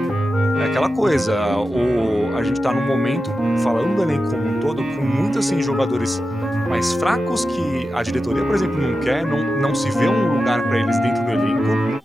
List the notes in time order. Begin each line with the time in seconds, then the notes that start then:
Already playing: F4 C5
0.09 G#2 C4 G#4
0.32 G#2 A#4
0.56 D#3 G#4
0.79 C4
1.03 C3 C5
1.15 F2
1.26 G#2 G#4
1.38 F2
1.50 C#4
1.73 C#2 C#4 G#4
2.08 F2
2.20 G#4 A#4
2.43 C#2 C#4
2.67 A#2 C#5
2.90 G#4
3.02 C#3
3.14 C#4 C5
3.26 G#2
3.38 A#2 A#3 D#4
3.73 A#2
3.85 F4
4.08 G#2 A#3 G#4
4.31 A#2 A#4
4.43 A#2
4.55 F4
4.78 D#3 C#4
5.01 A2 C#4
5.35 C#3
5.48 A4
5.71 A2 C#4 A4
5.95 F#2
6.19 A4
6.30 A2
6.42 C#4 C#5
6.54 A2
6.66 F2 C4 F4 C5
7.01 F2
7.12 A4 C5
7.36 D#2 C4
7.60 F2
7.71 F2
7.83 A4
8.06 F2 C#4
8.30 C#2 C#4 D#4 G#4
8.65 F2
8.77 G#4 A#4
9.00 C#2 C#4
9.24 A#2 C#5
9.47 G#4
9.59 C#3
9.70 C#4 C5
9.83 G#2
9.93 A#2 A#3 C#4 C5
10.29 A#2
10.40 F4 C#5
10.64 G#2 A#3
10.87 A#2 F5
10.99 A#2
11.11 F4
11.34 A#2 C#4 D#5
11.57 A2 C#4 E4 A4
11.93 C#3